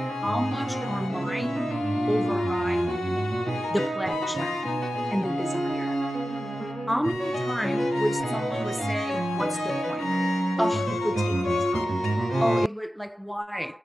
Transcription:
Already playing: viola C4, violin G#4 G#5
0.09 viola C#4
0.23 cello G#2, viola D#4
0.53 cello A#2, viola C#4, violin F#5
0.68 viola C4
0.83 cello C3, viola A#3
1.12 cello C#3, viola G#3, violin E4 E5
1.26 viola B3
1.41 cello A#2, viola C#4
1.56 viola D#4
1.69 cello A#2, viola D4, violin F4 F5
1.84 cello G#2
1.99 cello A#2
2.29 cello G#2, viola F4, violin G#5
2.38 violin A#5
2.44 cello F#2, violin G#5
2.54 violin A#5
2.58 cello F2
2.63 violin G#5
2.87 cello D#2, viola F#4, violin F#4 F#5
3.02 cello F#2
3.17 cello G#2
3.31 cello A#2
3.46 cello B2, viola D#4, violin G#4 G#5
3.63 violin A#4
3.76 cello C#3, violin B4 A#5
4.06 cello D#3, violin G#4 B5
4.21 violin F#4
4.35 cello C#3, violin F4 A#5
4.64 cello B2, viola B3, violin D#4 G#5
4.81 violin F#4
4.94 cello A#2, violin G#4
5.11 violin A#4
5.24 cello C#3, viola C#4, violin G#4 F5
5.39 viola D#4
5.54 viola F4
5.69 viola D#4
5.84 viola C#4
6.14 viola B3
6.29 viola A#3
6.45 viola G#3
6.60 viola A#3
6.75 viola B3
6.90 viola C#4
7.04 cello A#2, viola F#4, violin A#5
7.20 violin C#5
7.33 cello B2, violin D#5 G#5
7.48 violin F#5
7.64 cello C#3, viola F4, violin C#5 G#5
7.78 violin B4
7.92 cello C#3, violin A#4 A#5
8.22 cello B2, viola D#4, violin G#4 F#5
8.39 violin B4
8.52 cello A#2, violin C#5
8.66 violin D#5
8.80 cello G#2, viola C#4, violin F5 G#5
8.96 violin D#5
9.10 cello F3, violin C#5
9.40 cello D#3, viola D#4, violin B4
9.54 violin D#5
9.69 cello C#3, violin C#5
9.83 violin B4
9.99 cello F#3, viola C#4, violin A#4 A#5
10.57 cello F3, viola F4, violin C#5 C#6
10.73 cello G#2
10.87 cello A#2, viola F4, violin C5
11.01 violin A#4
11.16 cello G#2, violin C5 D#6
11.31 cello F#2
11.45 cello F2, violin C#5 C#6
11.73 cello D#2, viola F#4, violin A#4 C6
11.89 cello F#2
12.03 cello G#2, violin A#5
12.18 cello A#2
12.31 cello C3, viola F4, violin C5 G#5
12.46 cello A#2
12.62 cello G#2

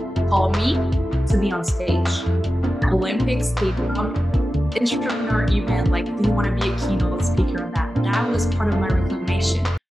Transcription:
Already playing: synth keys G3 C4 E4 F4 A4, string machine A4 E5 C6
0.15 fingered electric bass F1, synth keys G3 C4 E4 F4 A4, closed hi-hat
0.36 closed hi-hat
0.54 clap, closed hi-hat
0.73 synth keys G3 C4 E4 F4 A4, closed hi-hat
0.92 kick, closed hi-hat
1.13 fingered electric bass C2, closed hi-hat
1.29 synth keys G3 C4 E4 F4 A4, kick, closed hi-hat
1.51 closed hi-hat
1.68 kick, closed hi-hat
1.87 fingered electric bass F2, synth keys G3 C4 E4 F4 A4, closed hi-hat
2.06 clap, closed hi-hat
2.26 fingered electric bass F2, closed hi-hat
2.44 fingered electric bass F1, closed hi-hat
2.63 synth keys A#3 C4 D4 F4 A4, closed hi-hat
2.82 fingered electric bass A#1, string machine A#3 D5 A5 C6, kick, closed hi-hat
3.02 closed hi-hat
3.19 fingered electric bass A#1, synth keys A#3 C4 D4 F4 A4, closed hi-hat
3.40 closed hi-hat
3.58 clap, closed hi-hat
3.77 synth keys A#3 C4 D4 F4 A4, closed hi-hat
3.96 closed hi-hat
4.16 fingered electric bass F1, closed hi-hat
4.33 synth keys A#3 C4 D4 F4 A4, kick, closed hi-hat
4.54 fingered electric bass D2, closed hi-hat
4.72 closed hi-hat
4.91 synth keys A#3 C4 D4 F4 A4, closed hi-hat
5.10 clap, closed hi-hat
5.30 fingered electric bass A#1, closed hi-hat
5.48 kick, closed hi-hat
5.67 fingered electric bass A#1, synth keys A#3 C4 D4 F4 A4, closed hi-hat
5.86 kick, closed hi-hat
6.06 closed hi-hat
6.22 fingered electric bass A#1, synth keys A#3 C4 D4 F4 A4, closed hi-hat
6.44 closed hi-hat
6.62 clap, closed hi-hat
6.81 synth keys A#3 C4 D4 F4 A4, closed hi-hat
7.00 kick, closed hi-hat
7.20 fingered electric bass F1, closed hi-hat
7.37 synth keys A#3 C4 D4 F4 A4, kick, closed hi-hat
7.58 closed hi-hat
7.75 kick, closed hi-hat
7.95 fingered electric bass A#2, synth keys A#3 C4 D4 F4 A4, closed hi-hat
8.14 clap, closed hi-hat
8.34 fingered electric bass F1, closed hi-hat
8.51 string machine A4 E5, closed hi-hat
8.71 synth keys G3 C4 E4 F4 A4, closed hi-hat
8.89 fingered electric bass F1, kick, closed hi-hat
9.10 closed hi-hat
9.26 fingered electric bass F1, synth keys G3 C4 E4 F4 A4, closed hi-hat
9.48 closed hi-hat
9.66 clap, closed hi-hat

